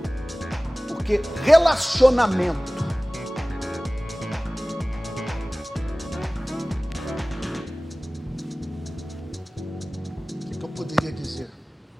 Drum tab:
HH |xxoxxxoxxxoxxxox|xxoxxxoxxxoxxxox|xxoxxxoxxxoxxxox|xxoxxxoxxxoxxxox|
SH |x-xxx-xxx-xxx-xx|x-xxx-xxx-xxx-xx|x-xxx-xxx-xxx-xx|x-xxx-xxx-xxx-xx|
CP |----x----x--x---|----x---x---x---|----x----x--x---|----x---x---x---|
SD |----------------|----------------|----------------|----------o-oooo|
BD |o---o---o---o---|o---o---o---o---|o---o---o---o---|o---o---o---o---|

HH |----------------|----------------|
SH |x-xxx-xxx-xxx-xx|x-xxx-xxx-xxx-xx|
CP |----------------|----------------|
SD |----------------|----------------|
BD |----------------|----------------|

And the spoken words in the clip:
Porque relacionamento que eu poderia dizer?